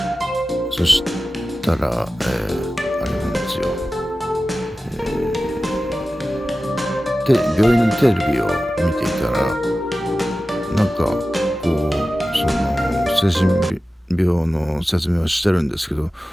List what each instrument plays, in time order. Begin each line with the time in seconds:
Already playing: analog polysynth F5
0.20 picked electric bass F1, analog polysynth C5, closed hi-hat
0.35 closed hi-hat
0.49 picked electric bass A#1, tine electric piano C4 D4 F4 A#4, closed hi-hat
0.78 picked electric bass A#1, tine electric piano C4 D4 F4 A#4, kick, closed hi-hat
0.92 tine electric piano C4 D4 F4 A#4, closed hi-hat
1.06 picked electric bass A#1, snare, closed hi-hat
1.35 picked electric bass A#2, kick, closed hi-hat
1.49 closed hi-hat
1.63 picked electric bass A#1, kick, closed hi-hat
1.92 picked electric bass A#1, closed hi-hat
2.06 picked electric bass A#1, closed hi-hat
2.20 picked electric bass A#1, snare, closed hi-hat
2.49 picked electric bass F1, tine electric piano C4 F4 G4 A4, closed hi-hat
2.63 closed hi-hat
2.78 analog polysynth D5, kick, closed hi-hat
3.06 picked electric bass F1, tine electric piano C4 F4 G4 A4, kick, closed hi-hat
3.20 closed hi-hat
3.35 picked electric bass F1, analog polysynth C5, snare, closed hi-hat
3.63 picked electric bass F2, tine electric piano C4 F4 G4 A4, kick, closed hi-hat
3.78 closed hi-hat
3.92 picked electric bass F1, analog polysynth A4, closed hi-hat
4.20 picked electric bass F1, analog polysynth A4, closed hi-hat
4.35 picked electric bass F1, closed hi-hat
4.49 picked electric bass F1, snare, closed hi-hat
4.78 picked electric bass F1, closed hi-hat
4.92 closed hi-hat
4.99 analog polysynth A#4
5.06 picked electric bass D#2, tine electric piano C4 D#4 G4 A#4, analog polysynth A4, closed hi-hat
5.35 picked electric bass D#2, tine electric piano C4 D#4 G4 A#4, analog polysynth A#4, kick, closed hi-hat
5.49 tine electric piano C4 D#4 G4 A#4, closed hi-hat
5.63 picked electric bass D#2, analog polysynth C5, snare, closed hi-hat
5.92 picked electric bass D#3, analog polysynth D5, kick, closed hi-hat
6.06 closed hi-hat
6.20 picked electric bass C2, tine electric piano C4 D4 G4 C5, kick, closed hi-hat
6.49 picked electric bass C2, kick, closed hi-hat
6.63 picked electric bass C2, closed hi-hat
6.77 picked electric bass C2, analog polysynth C5, snare, closed hi-hat
7.06 picked electric bass C2, analog polysynth D5, closed hi-hat
7.20 closed hi-hat
7.35 picked electric bass F1, tine electric piano D#4 F4 A4 C5, analog polysynth D#5, kick, crash
7.63 picked electric bass F1, analog polysynth F5, kick, closed hi-hat
7.77 picked electric bass F1, tine electric piano D#4 F4 A4 C5, closed hi-hat
7.92 picked electric bass F1, snare, clap, closed hi-hat
8.20 picked electric bass F1, tine electric piano D#4 F4 A4 C5, analog polysynth F5, kick, closed hi-hat
8.35 closed hi-hat
8.49 picked electric bass F1, analog polysynth D5, closed hi-hat
8.77 picked electric bass F2, tine electric piano D#4 F4 A4 D#5, analog polysynth C5, closed hi-hat
8.92 closed hi-hat
9.06 picked electric bass D#2, snare, clap, closed hi-hat
9.35 picked electric bass D2, tine electric piano D#4 F4 A4 C5, analog polysynth A#4, closed hi-hat
9.49 closed hi-hat
9.63 picked electric bass A#1, tine electric piano D4 F4 G4 A#4, closed hi-hat
9.92 picked electric bass A#1, analog polysynth G4, kick, closed hi-hat
10.06 picked electric bass A#1, tine electric piano D4 F4 G4 A#4, closed hi-hat
10.20 picked electric bass A#1, analog polysynth A#4, snare, clap, closed hi-hat
10.49 picked electric bass A#1, tine electric piano D4 F4 G4 A#4, analog polysynth D5, kick, closed hi-hat
10.63 closed hi-hat
10.77 picked electric bass A#1, analog polysynth D5, kick, closed hi-hat
11.06 picked electric bass A#2, tine electric piano D4 F4 G4 A#4, closed hi-hat
11.21 closed hi-hat
11.35 picked electric bass G2, analog polysynth C5, snare, clap, closed hi-hat
11.63 picked electric bass F2, tine electric piano D4 F4 G4 A#4, analog polysynth D5, closed hi-hat
11.78 closed hi-hat
11.92 picked electric bass G1, tine electric piano A#3 D4 G4 A#4, analog polysynth D#5, kick, closed hi-hat
12.20 picked electric bass G1, analog polysynth F5, kick, closed hi-hat
12.34 picked electric bass G1, tine electric piano A#3 D4 G4 A#4, closed hi-hat
12.49 picked electric bass G1, snare, clap, closed hi-hat
12.77 picked electric bass G1, tine electric piano A#3 D4 G4 A#4, analog polysynth F5, kick, closed hi-hat
12.92 closed hi-hat
13.06 picked electric bass G1, analog polysynth D5, closed hi-hat
13.35 picked electric bass G2, tine electric piano A#3 D4 G4 A#4, analog polysynth C5, closed hi-hat
13.49 closed hi-hat
13.63 picked electric bass D2, snare, clap, closed hi-hat